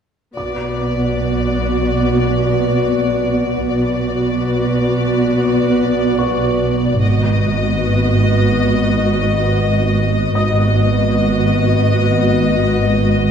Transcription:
0.35 double bass section B1, cello section B2, viola section B3 F#4, violin section D5, felt piano D6
3.68 double bass section B1, cello section B2, viola section B3 F#4, violin section D5
6.19 felt piano B4 C#6
7.01 double bass section G#1, cello section G#2, viola section B3 F#4, violin section D#5
10.35 double bass section G#1, cello section G#2, viola section B3 F#4, felt piano D#5 D#6, violin section D#5

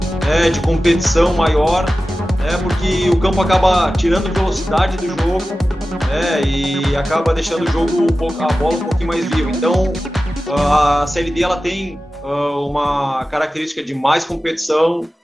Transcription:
Already playing: ambient pad F#3 C#4, analog synth pad F#4 C#5 G#5
0.02 analog synth bass F#1, acid bass F#3, cross-stick, open hi-hat
0.12 analog synth bass F#1, acid bass F#3, closed hi-hat
0.22 acid bass G#3, kick, cross-stick, clap, closed hi-hat
0.33 analog synth bass F#1, acid bass F#3, closed hi-hat
0.43 analog synth bass F#1, acid bass G#3, open hi-hat
0.53 analog synth bass F#1, acid bass G#3, cross-stick, closed hi-hat
0.64 acid bass F#3, ambient pad A3, kick, closed hi-hat
0.74 analog synth bass F#1, acid bass F#3, cross-stick, closed hi-hat
0.84 analog synth bass F#1, acid bass G#3, open hi-hat
0.95 analog synth bass F#1, acid bass F#3, cross-stick, closed hi-hat
1.05 acid bass G#3, kick, clap, closed hi-hat
1.15 analog synth bass F#1, acid bass G#3, closed hi-hat
1.26 analog synth bass F#1, acid bass F#4, cross-stick, open hi-hat
1.36 analog synth bass F#1, acid bass G#3, closed hi-hat
1.47 acid bass F3, kick, cross-stick, closed hi-hat
1.57 analog synth bass G#1, acid bass C#4, closed hi-hat
1.67 analog synth bass F#1, acid bass F#3, cross-stick, open hi-hat
1.77 analog synth bass F#1, acid bass F#3
1.88 acid bass G#3, kick, clap, closed hi-hat
1.98 analog synth bass F#2, acid bass F#3, cross-stick, closed hi-hat
2.09 analog synth bass F#2, acid bass G#3, open hi-hat
2.19 analog synth bass F#2, acid bass G#3, cross-stick, closed hi-hat
2.29 acid bass F#3, kick, closed hi-hat
2.40 analog synth bass F#1, acid bass F#3, cross-stick, clap, closed hi-hat
2.50 analog synth bass F#1, acid bass G#3, open hi-hat
2.60 analog synth bass F#1, acid bass F#3, closed hi-hat
2.71 acid bass G#3, kick, cross-stick, clap, closed hi-hat
2.81 analog synth bass G#1, acid bass G#3, closed hi-hat
2.91 analog synth bass F#1, acid bass F#4, open hi-hat
3.02 analog synth bass F#1, acid bass G#3, open hi-hat
3.12 acid bass F3, kick, cross-stick, closed hi-hat
3.22 analog synth bass F#1, acid bass C#4, closed hi-hat
3.33 analog synth bass F#1, acid bass F3, open hi-hat
3.43 analog synth bass F#1, acid bass F3, cross-stick, closed hi-hat
3.53 acid bass F#4, kick, clap, closed hi-hat
3.64 analog synth bass F#1, acid bass G#3, cross-stick, closed hi-hat
3.74 analog synth bass F#1, acid bass F#3, open hi-hat
3.84 analog synth bass F#1, acid bass F#3, cross-stick
3.95 acid bass F#3, ambient pad C#4, kick, cross-stick, closed hi-hat
4.05 acid bass F#3, closed hi-hat
4.15 acid bass G#3, analog synth pad F#5, open hi-hat
4.26 acid bass F#3, cross-stick, closed hi-hat
4.36 acid bass G#3, kick, clap, closed hi-hat
4.46 acid bass G#3, cross-stick, closed hi-hat
4.57 acid bass F#4, open hi-hat
4.67 acid bass G#3, cross-stick, closed hi-hat
4.77 acid bass F3, kick, closed hi-hat
4.88 acid bass C#4, closed hi-hat
4.98 acid bass F#3, cross-stick, open hi-hat
5.09 acid bass F#3, closed hi-hat
5.19 acid bass G#3, kick, cross-stick, clap, closed hi-hat
5.29 acid bass F#3, closed hi-hat
5.40 acid bass G#3, cross-stick, open hi-hat
5.50 acid bass G#3, closed hi-hat
5.60 acid bass F#3, kick, closed hi-hat
5.71 acid bass F#3, cross-stick, closed hi-hat
5.81 acid bass G#3, open hi-hat
5.91 acid bass F#3, cross-stick, closed hi-hat
6.02 acid bass G#3, kick, clap, closed hi-hat
6.12 acid bass G#3, cross-stick, closed hi-hat
6.22 acid bass F#4, open hi-hat
6.33 acid bass G#3, closed hi-hat
6.43 acid bass F3, kick, cross-stick, closed hi-hat
6.53 acid bass C#4, closed hi-hat
6.64 acid bass F#3, cross-stick, open hi-hat
6.74 acid bass F#3, closed hi-hat
6.84 acid bass G#3, kick, cross-stick, clap, closed hi-hat
6.95 acid bass F#3, closed hi-hat
7.05 acid bass G#3, open hi-hat
7.15 acid bass G#3, cross-stick, closed hi-hat
7.26 acid bass F#3, ambient pad B3, kick, closed hi-hat
7.36 acid bass F#3, cross-stick, closed hi-hat
7.46 acid bass G#3, open hi-hat
7.57 acid bass F#3, cross-stick, closed hi-hat
7.67 acid bass G#3, kick, clap, closed hi-hat
7.77 acid bass G#3, closed hi-hat
7.88 acid bass F#4, cross-stick, open hi-hat
7.98 acid bass G#3, closed hi-hat
8.09 acid bass F3, kick, cross-stick, closed hi-hat
8.19 acid bass C#4, closed hi-hat
8.29 acid bass F#3, cross-stick, open hi-hat
8.40 acid bass F#3
8.50 acid bass G#3, kick, clap, closed hi-hat
8.60 acid bass F#3, cross-stick, closed hi-hat
8.71 acid bass G#3, open hi-hat
8.81 acid bass G#3, cross-stick
8.91 acid bass F#3, kick, closed hi-hat
9.02 acid bass F#3, cross-stick, closed hi-hat
9.12 acid bass G#3, open hi-hat
9.22 acid bass F#3, closed hi-hat
9.33 acid bass G#3, kick, cross-stick, clap, closed hi-hat
9.43 acid bass G#3, closed hi-hat
9.53 acid bass F#4, open hi-hat
9.64 acid bass G#3, open hi-hat
9.74 acid bass F3, kick, cross-stick, closed hi-hat
9.84 acid bass C#4, closed hi-hat
9.95 acid bass F#3, open hi-hat
10.05 acid bass C#4, cross-stick, closed hi-hat
10.15 acid bass F#3, kick, clap, closed hi-hat
10.26 acid bass F#3, cross-stick, closed hi-hat
10.36 acid bass C#4, open hi-hat
10.47 acid bass F#4, cross-stick, closed hi-hat
10.57 analog synth bass F#1, acid bass F#3, analog synth pad F#4, snare, crash, impact
10.63 analog synth pad C#5
10.69 analog synth pad G#5

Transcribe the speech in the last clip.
né? de competição maior, né? porque o campo acaba tirando velocidade do jogo né? e acaba deixando o jogo, a bola um pouquinho mais viva. Então, a Série D ela tem uh, uma característica de mais competição,